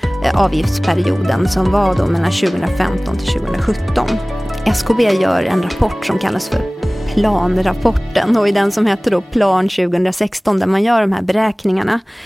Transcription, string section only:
\new Staff \with { instrumentName = "String section" } { \time 4/4 \key d \major \tempo 4 = 148 << { <g b' g''>1~ | <g b' g''>1 | <d e'' fis''>1~ | <d e'' fis''>1 |
<d d' e'' fis''>1~ | <d d' e'' fis''>1 | } \\ { d'1~ | d'1~ | d'1~ | d'1 |
r1 | r1 | } >> }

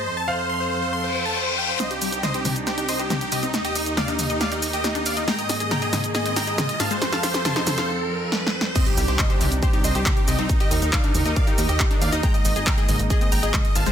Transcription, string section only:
\new Staff \with { instrumentName = "String section" } { \time 4/4 \key c \minor \tempo 4 = 138 << { <f, f a'>1 | <c, c ees'>1 | <ees, ees g'>1 | <aes, ees aes'>1 |
<f, f a'>1 | <c g ees'>1 | <ees bes'>1 | aes1 | } \\ { c'1 | d'1 | bes1~ | bes1 |
c'1 | d'1 | g'1 | bes1 | } >> }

